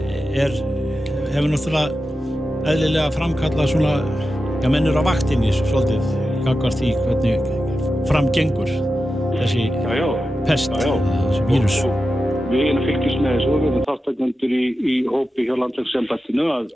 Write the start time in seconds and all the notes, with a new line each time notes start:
Already playing: C2 G2 D#4 G4 C5
0.07 C4
0.67 F4
0.97 G#4
10.36 G4